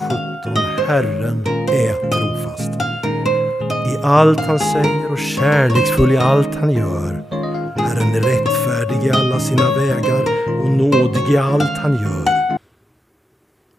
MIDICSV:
0, 0, Header, 1, 3, 480
1, 0, Start_track
1, 0, Tempo, 449775
1, 1574, Time_signature, 7, 3, 24, 8
1, 13417, End_track
2, 0, Start_track
2, 0, Title_t, "Nylon-string guitar"
2, 0, Program_c, 0, 24
2, 107, Note_on_c, 0, 77, 93
2, 588, Note_off_c, 0, 77, 0
2, 592, Note_on_c, 0, 75, 80
2, 829, Note_on_c, 0, 73, 78
2, 851, Note_off_c, 0, 75, 0
2, 1343, Note_off_c, 0, 73, 0
2, 1553, Note_on_c, 0, 70, 78
2, 1783, Note_off_c, 0, 70, 0
2, 1787, Note_on_c, 0, 72, 82
2, 2257, Note_on_c, 0, 75, 93
2, 2296, Note_off_c, 0, 72, 0
2, 2954, Note_off_c, 0, 75, 0
2, 2986, Note_on_c, 0, 77, 82
2, 3223, Note_off_c, 0, 77, 0
2, 3237, Note_on_c, 0, 70, 77
2, 3469, Note_off_c, 0, 70, 0
2, 3474, Note_on_c, 0, 72, 78
2, 3948, Note_on_c, 0, 75, 86
2, 3980, Note_off_c, 0, 72, 0
2, 4667, Note_off_c, 0, 75, 0
2, 4672, Note_on_c, 0, 77, 83
2, 4912, Note_on_c, 0, 68, 78
2, 4932, Note_off_c, 0, 77, 0
2, 5158, Note_off_c, 0, 68, 0
2, 5162, Note_on_c, 0, 70, 82
2, 5616, Note_off_c, 0, 70, 0
2, 5731, Note_on_c, 0, 73, 76
2, 5883, Note_off_c, 0, 73, 0
2, 5892, Note_on_c, 0, 70, 71
2, 6079, Note_on_c, 0, 73, 54
2, 6080, Note_off_c, 0, 70, 0
2, 6134, Note_off_c, 0, 73, 0
2, 6138, Note_on_c, 0, 72, 75
2, 6371, Note_off_c, 0, 72, 0
2, 6375, Note_on_c, 0, 73, 66
2, 6614, Note_off_c, 0, 73, 0
2, 6619, Note_on_c, 0, 75, 77
2, 7776, Note_off_c, 0, 75, 0
2, 8306, Note_on_c, 0, 68, 75
2, 8370, Note_off_c, 0, 68, 0
2, 8538, Note_on_c, 0, 70, 80
2, 8780, Note_on_c, 0, 72, 76
2, 8786, Note_off_c, 0, 70, 0
2, 9021, Note_off_c, 0, 72, 0
2, 9025, Note_on_c, 0, 73, 80
2, 9699, Note_off_c, 0, 73, 0
2, 9745, Note_on_c, 0, 75, 92
2, 10217, Note_off_c, 0, 75, 0
2, 10221, Note_on_c, 0, 73, 90
2, 10701, Note_off_c, 0, 73, 0
2, 10705, Note_on_c, 0, 72, 78
2, 10948, Note_off_c, 0, 72, 0
2, 10951, Note_on_c, 0, 70, 84
2, 11447, Note_off_c, 0, 70, 0
2, 11657, Note_on_c, 0, 72, 88
2, 11722, Note_off_c, 0, 72, 0
2, 11899, Note_on_c, 0, 73, 90
2, 12375, Note_off_c, 0, 73, 0
2, 12380, Note_on_c, 0, 77, 99
2, 13085, Note_off_c, 0, 77, 0
2, 13089, Note_on_c, 0, 78, 95
2, 13417, Note_off_c, 0, 78, 0
2, 13417, End_track
3, 0, Start_track
3, 0, Title_t, "Tine electric piano"
3, 0, Program_c, 1, 4
3, 0, Note_on_c, 1, 51, 63
3, 0, Note_on_c, 1, 56, 61
3, 0, Note_on_c, 1, 61, 58
3, 0, Note_on_c, 1, 66, 72
3, 345, Note_off_c, 1, 51, 0
3, 348, Note_off_c, 1, 56, 0
3, 351, Note_off_c, 1, 61, 0
3, 355, Note_off_c, 1, 66, 0
3, 479, Note_on_c, 1, 51, 55
3, 481, Note_on_c, 1, 56, 45
3, 487, Note_on_c, 1, 61, 48
3, 495, Note_on_c, 1, 66, 64
3, 940, Note_off_c, 1, 51, 0
3, 942, Note_off_c, 1, 56, 0
3, 945, Note_off_c, 1, 61, 0
3, 949, Note_off_c, 1, 66, 0
3, 1074, Note_on_c, 1, 51, 56
3, 1078, Note_on_c, 1, 56, 55
3, 1084, Note_on_c, 1, 61, 53
3, 1090, Note_on_c, 1, 63, 62
3, 1448, Note_off_c, 1, 51, 0
3, 1449, Note_off_c, 1, 56, 0
3, 1452, Note_off_c, 1, 61, 0
3, 1455, Note_off_c, 1, 63, 0
3, 1555, Note_on_c, 1, 46, 65
3, 1563, Note_on_c, 1, 51, 63
3, 1565, Note_on_c, 1, 56, 53
3, 1568, Note_on_c, 1, 61, 61
3, 1575, Note_on_c, 1, 65, 72
3, 2019, Note_off_c, 1, 46, 0
3, 2023, Note_off_c, 1, 51, 0
3, 2024, Note_off_c, 1, 56, 0
3, 2025, Note_off_c, 1, 61, 0
3, 2029, Note_off_c, 1, 65, 0
3, 2158, Note_on_c, 1, 46, 56
3, 2163, Note_on_c, 1, 51, 50
3, 2166, Note_on_c, 1, 56, 52
3, 2173, Note_on_c, 1, 61, 52
3, 2175, Note_on_c, 1, 65, 65
3, 2620, Note_off_c, 1, 46, 0
3, 2623, Note_off_c, 1, 51, 0
3, 2624, Note_off_c, 1, 56, 0
3, 2628, Note_off_c, 1, 61, 0
3, 2629, Note_off_c, 1, 65, 0
3, 2755, Note_on_c, 1, 46, 58
3, 2760, Note_on_c, 1, 51, 54
3, 2764, Note_on_c, 1, 56, 52
3, 2769, Note_on_c, 1, 61, 48
3, 2772, Note_on_c, 1, 65, 65
3, 3128, Note_off_c, 1, 46, 0
3, 3131, Note_off_c, 1, 51, 0
3, 3133, Note_off_c, 1, 56, 0
3, 3136, Note_off_c, 1, 61, 0
3, 3137, Note_off_c, 1, 65, 0
3, 3236, Note_on_c, 1, 46, 62
3, 3239, Note_on_c, 1, 51, 63
3, 3243, Note_on_c, 1, 56, 60
3, 3247, Note_on_c, 1, 61, 59
3, 3253, Note_on_c, 1, 63, 73
3, 3700, Note_off_c, 1, 46, 0
3, 3701, Note_off_c, 1, 51, 0
3, 3703, Note_off_c, 1, 56, 0
3, 3706, Note_off_c, 1, 61, 0
3, 3709, Note_off_c, 1, 63, 0
3, 3838, Note_on_c, 1, 46, 58
3, 3842, Note_on_c, 1, 51, 48
3, 3845, Note_on_c, 1, 56, 50
3, 3852, Note_on_c, 1, 61, 52
3, 3857, Note_on_c, 1, 68, 64
3, 4301, Note_off_c, 1, 46, 0
3, 4303, Note_off_c, 1, 51, 0
3, 4305, Note_off_c, 1, 56, 0
3, 4308, Note_off_c, 1, 61, 0
3, 4311, Note_off_c, 1, 68, 0
3, 4435, Note_on_c, 1, 46, 59
3, 4440, Note_on_c, 1, 51, 57
3, 4448, Note_on_c, 1, 56, 52
3, 4451, Note_on_c, 1, 61, 57
3, 4456, Note_on_c, 1, 63, 70
3, 4809, Note_off_c, 1, 46, 0
3, 4812, Note_off_c, 1, 51, 0
3, 4816, Note_off_c, 1, 56, 0
3, 4817, Note_off_c, 1, 61, 0
3, 4820, Note_off_c, 1, 63, 0
3, 4920, Note_on_c, 1, 51, 70
3, 4925, Note_on_c, 1, 56, 61
3, 4927, Note_on_c, 1, 61, 56
3, 4937, Note_on_c, 1, 65, 73
3, 5383, Note_off_c, 1, 51, 0
3, 5385, Note_off_c, 1, 56, 0
3, 5386, Note_off_c, 1, 61, 0
3, 5391, Note_off_c, 1, 65, 0
3, 5519, Note_on_c, 1, 51, 57
3, 5524, Note_on_c, 1, 56, 53
3, 5528, Note_on_c, 1, 61, 50
3, 5534, Note_on_c, 1, 63, 65
3, 5983, Note_off_c, 1, 51, 0
3, 5985, Note_off_c, 1, 56, 0
3, 5987, Note_off_c, 1, 61, 0
3, 5990, Note_off_c, 1, 63, 0
3, 6125, Note_on_c, 1, 51, 63
3, 6130, Note_on_c, 1, 56, 61
3, 6136, Note_on_c, 1, 61, 49
3, 6142, Note_on_c, 1, 63, 63
3, 6495, Note_off_c, 1, 51, 0
3, 6497, Note_off_c, 1, 56, 0
3, 6500, Note_off_c, 1, 61, 0
3, 6503, Note_off_c, 1, 63, 0
3, 6604, Note_on_c, 1, 51, 67
3, 6610, Note_on_c, 1, 56, 55
3, 6616, Note_on_c, 1, 61, 61
3, 6622, Note_on_c, 1, 63, 72
3, 7065, Note_off_c, 1, 51, 0
3, 7068, Note_off_c, 1, 56, 0
3, 7071, Note_off_c, 1, 61, 0
3, 7074, Note_off_c, 1, 63, 0
3, 7204, Note_on_c, 1, 51, 68
3, 7209, Note_on_c, 1, 56, 65
3, 7214, Note_on_c, 1, 61, 55
3, 7221, Note_on_c, 1, 65, 74
3, 7665, Note_off_c, 1, 51, 0
3, 7668, Note_off_c, 1, 56, 0
3, 7670, Note_off_c, 1, 61, 0
3, 7673, Note_off_c, 1, 65, 0
3, 7805, Note_on_c, 1, 51, 70
3, 7808, Note_on_c, 1, 56, 64
3, 7811, Note_on_c, 1, 73, 62
3, 7816, Note_on_c, 1, 61, 58
3, 7822, Note_on_c, 1, 65, 77
3, 7926, Note_off_c, 1, 73, 0
3, 7933, Note_on_c, 1, 75, 65
3, 8047, Note_off_c, 1, 75, 0
3, 8051, Note_on_c, 1, 77, 56
3, 8175, Note_off_c, 1, 51, 0
3, 8176, Note_off_c, 1, 56, 0
3, 8180, Note_off_c, 1, 61, 0
3, 8183, Note_off_c, 1, 65, 0
3, 8275, Note_on_c, 1, 46, 64
3, 8278, Note_off_c, 1, 77, 0
3, 8284, Note_on_c, 1, 51, 65
3, 8289, Note_on_c, 1, 56, 62
3, 8291, Note_on_c, 1, 61, 58
3, 8297, Note_on_c, 1, 65, 74
3, 8740, Note_off_c, 1, 46, 0
3, 8745, Note_off_c, 1, 51, 0
3, 8748, Note_off_c, 1, 56, 0
3, 8749, Note_off_c, 1, 61, 0
3, 8751, Note_off_c, 1, 65, 0
3, 8877, Note_on_c, 1, 46, 58
3, 8881, Note_on_c, 1, 51, 50
3, 8884, Note_on_c, 1, 56, 50
3, 8888, Note_on_c, 1, 61, 54
3, 8892, Note_on_c, 1, 63, 62
3, 9341, Note_off_c, 1, 46, 0
3, 9343, Note_off_c, 1, 51, 0
3, 9345, Note_off_c, 1, 56, 0
3, 9347, Note_off_c, 1, 61, 0
3, 9349, Note_off_c, 1, 63, 0
3, 9478, Note_on_c, 1, 46, 62
3, 9483, Note_on_c, 1, 51, 58
3, 9485, Note_on_c, 1, 56, 58
3, 9492, Note_on_c, 1, 61, 58
3, 9495, Note_on_c, 1, 68, 67
3, 9851, Note_off_c, 1, 46, 0
3, 9854, Note_off_c, 1, 51, 0
3, 9855, Note_off_c, 1, 56, 0
3, 9858, Note_off_c, 1, 61, 0
3, 9860, Note_off_c, 1, 68, 0
3, 9951, Note_on_c, 1, 46, 63
3, 9953, Note_on_c, 1, 51, 57
3, 9958, Note_on_c, 1, 56, 66
3, 9962, Note_on_c, 1, 61, 63
3, 9966, Note_on_c, 1, 63, 70
3, 10418, Note_off_c, 1, 46, 0
3, 10419, Note_off_c, 1, 51, 0
3, 10421, Note_off_c, 1, 56, 0
3, 10424, Note_off_c, 1, 61, 0
3, 10426, Note_off_c, 1, 63, 0
3, 10552, Note_on_c, 1, 46, 58
3, 10560, Note_on_c, 1, 51, 52
3, 10564, Note_on_c, 1, 56, 54
3, 10566, Note_on_c, 1, 61, 49
3, 10575, Note_on_c, 1, 63, 72
3, 11018, Note_off_c, 1, 46, 0
3, 11022, Note_off_c, 1, 51, 0
3, 11024, Note_off_c, 1, 56, 0
3, 11025, Note_off_c, 1, 61, 0
3, 11030, Note_off_c, 1, 63, 0
3, 11162, Note_on_c, 1, 46, 62
3, 11166, Note_on_c, 1, 51, 62
3, 11173, Note_on_c, 1, 56, 58
3, 11176, Note_on_c, 1, 61, 55
3, 11181, Note_on_c, 1, 65, 69
3, 11532, Note_off_c, 1, 46, 0
3, 11535, Note_off_c, 1, 51, 0
3, 11538, Note_off_c, 1, 56, 0
3, 11539, Note_off_c, 1, 61, 0
3, 11542, Note_off_c, 1, 65, 0
3, 11648, Note_on_c, 1, 51, 69
3, 11656, Note_on_c, 1, 56, 67
3, 11660, Note_on_c, 1, 61, 63
3, 11667, Note_on_c, 1, 66, 73
3, 12106, Note_off_c, 1, 51, 0
3, 12110, Note_off_c, 1, 56, 0
3, 12112, Note_off_c, 1, 61, 0
3, 12115, Note_off_c, 1, 66, 0
3, 12242, Note_on_c, 1, 51, 58
3, 12253, Note_on_c, 1, 56, 55
3, 12259, Note_on_c, 1, 61, 53
3, 12264, Note_on_c, 1, 65, 60
3, 12703, Note_off_c, 1, 51, 0
3, 12708, Note_off_c, 1, 56, 0
3, 12711, Note_off_c, 1, 61, 0
3, 12713, Note_off_c, 1, 65, 0
3, 12847, Note_on_c, 1, 51, 60
3, 12855, Note_on_c, 1, 56, 53
3, 12861, Note_on_c, 1, 61, 52
3, 12867, Note_on_c, 1, 66, 67
3, 13214, Note_off_c, 1, 51, 0
3, 13218, Note_off_c, 1, 56, 0
3, 13221, Note_off_c, 1, 61, 0
3, 13224, Note_off_c, 1, 66, 0
3, 13332, Note_on_c, 1, 51, 72
3, 13337, Note_on_c, 1, 56, 66
3, 13342, Note_on_c, 1, 61, 65
3, 13349, Note_on_c, 1, 65, 85
3, 13417, Note_off_c, 1, 51, 0
3, 13417, Note_off_c, 1, 56, 0
3, 13417, Note_off_c, 1, 61, 0
3, 13417, Note_off_c, 1, 65, 0
3, 13417, End_track
0, 0, End_of_file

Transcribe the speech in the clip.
17. Herren är trofast i allt han säger och kärleksfull i allt han gör. Herren är rättfärdig i alla sina vägar och nådig i allt han gör.